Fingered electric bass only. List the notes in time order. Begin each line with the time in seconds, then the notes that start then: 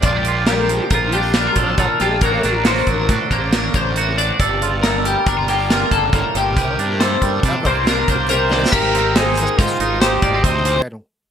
0.03 A#1
0.91 A#1
1.56 A#1
1.78 A#1
2.01 A#1
2.22 A1
2.44 A1
2.87 A1
3.09 A2
3.31 A1
3.74 A1
4.40 G1
5.27 G1
5.92 G1
6.13 G1
6.35 G1
6.56 C2
6.78 G2
7.22 G2
7.43 C3
7.65 C2
8.08 C2
8.73 G#1
9.59 G#2
9.80 G#1
10.23 G#1
10.44 D2